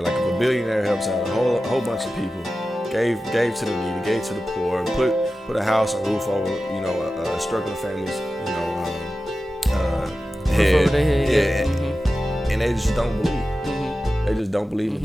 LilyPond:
<<
  \new Staff \with { instrumentName = "Twelve-string acoustic guitar" } { \time 6/8 \key c \major \tempo 4. = 50 <c e g c' e' c''>8 <g c' e' c''>8 <g c' e' c''>8 <c e g c' e' c''>8 <g c' e' c''>8 <g c' e' c''>8 | <f g c' g' a'>8 <c' g' a'>8 <g c' g' a'>8 <f g c' g' a'>8 <g c' g' a'>8 <c' g' a'>8 | <c e g c' e' c''>8 <g c' e' c''>8 <g c' e' c''>8 <c e g c' e' c''>8 <g c' e' c''>8 <g c' e' c''>8 | <f g c' g' a'>8 <c' g' a'>8 <g c' g' a'>8 <f g c' g' a'>8 <g c' g' a'>8 <c' g' a'>8 |
<c e g c' e' c''>8 <g c' e' c''>8 <g c' e' c''>8 <c e g c' e' c''>8 <g c' e' c''>8 <g c' e' c''>8 | <f g c' g' a'>8 <c' g' a'>8 <g c' g' a'>8 <f g c' g' a'>8 <g c' g' a'>8 <c' g' a'>8 | }
  \new Staff \with { instrumentName = "Upright bass" } { \clef bass \time 6/8 \key c \major r2. | r2. | r2. | r2. |
c,8 g,,8 c,8 c,8 c,8 e,8 | f,,8 c,8 f,,8 f,,8 f,,8 a,,8 | }
  \new DrumStaff \with { instrumentName = "Drums" } \drummode { \time 6/8 r4. r4. | r4. r4. | r4. r4. | r4. r4. |
<hh bd>8 hh8 <hh bd>8 <hh sn>8 hh8 hh8 | <hh bd>8 hh8 <hh bd>8 <hh sn>8 hh8 hh8 | }
>>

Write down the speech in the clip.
Like if a billionaire helps out a whole a whole bunch of people, gave gave to the needy, gave to the poor, put put a house and roof over you know a, a struggling families you know um, uh, Roof over their head. yeah, Yep. and, Mhm. and they just don't believe. Mm-hmm. They just don't believe Mm-hmm.